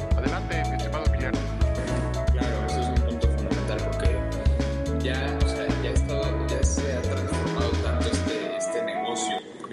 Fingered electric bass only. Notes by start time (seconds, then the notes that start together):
0.12 A1
0.25 A1
0.52 B1
1.07 A1
1.34 G#1
1.62 A#1
1.89 B1
2.29 C#2
2.44 C#2
2.71 D#2
3.24 C#2
3.52 B1
3.78 G#1
4.05 A1
4.46 C#2
4.59 C#2
4.87 D#2
5.42 C#2
5.68 B1
5.96 C2
6.23 C#2
6.63 E2
6.77 E2
7.04 F#2
7.31 E2
7.45 E3
7.58 E2
7.71 E2
7.85 D#2
8.12 F2